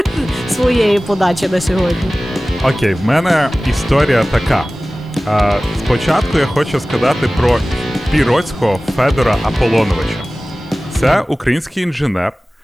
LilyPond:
<<
  \new Staff \with { instrumentName = "Distorted electric guitar" } { \clef bass \time 4/4 \key a \minor \tempo 4 = 129 <a, e>16 <a, e>16 <b, fis b>8. <f c'>16 <a, e>16 r4. r16 <a, e>16 <g, d>16 | <a, e>16 <a, e>16 <b, fis b>8. <f c'>16 <a, e>16 r4. r16 <a, e>16 <g, d>16 | <a, e>16 <a, e>16 <b, fis b>8. <f c'>16 <a, e>16 r4. r16 <a, e>16 <g, d>16 | <a, e>16 <a, e>16 <b, fis b>8. <f c'>16 <a, e>16 r4 <b, fis b>8 <a, e>16 <f c'>16 <a, e>16 |
<a, e>16 <a, e>16 <b, fis b>8. <f c'>16 <a, e>16 r4. r16 <a, e>16 <g, d>16 | <a, e>16 <a, e>16 <b, fis b>8. <f c'>16 <a, e>16 r4. r16 <a, e>16 <g, d>16 | }
  \new Staff \with { instrumentName = "Tuba" } { \clef bass \time 4/4 \key a \minor a,,16 a,,16 b,,8. f,16 a,,16 r4. r16 a,,16 g,,16 | a,,16 a,,16 b,,8. f,16 a,,16 r4. r16 a,,16 g,,16 | a,,16 a,,16 b,,8. f,16 a,,16 r4. r16 a,,16 g,,16 | a,,16 a,,16 b,,8. f,16 a,,16 r4 b,,8 a,,16 f,16 a,,16 |
a,,16 a,,16 b,,8. f,16 a,,16 r4. r16 a,,16 g,,16 | a,,16 a,,16 b,,8. f,16 a,,16 r4. r16 a,,16 g,,16 | }
  \new DrumStaff \with { instrumentName = "Drums" } \drummode { \time 4/4 <cymc bd>16 bd16 bd8 <cymc sn>16 bd16 bd8 cymc4 <cymc sn>8 bd16 bd16 | <cymc bd>16 bd16 bd8 <cymc sn>16 bd16 bd8 cymc16 sn8. <cymc sn>8 bd16 bd16 | <cymc bd>16 bd16 bd8 <cymc sn>16 bd16 bd8 cymc16 sn8. <cymc sn>8 bd16 bd16 | <cymc bd>16 bd16 bd8 <cymc sn>16 bd16 bd8 cymc16 sn8. sn8 toml16 tomfh16 |
<cymc bd>16 bd16 bd8 <cymc sn>16 bd16 bd8 cymc4 <cymc sn>8 bd16 bd16 | <cymc bd>16 bd16 bd8 <cymc sn>16 bd16 bd8 cymc4 <cymc sn>8 bd16 bd16 | }
>>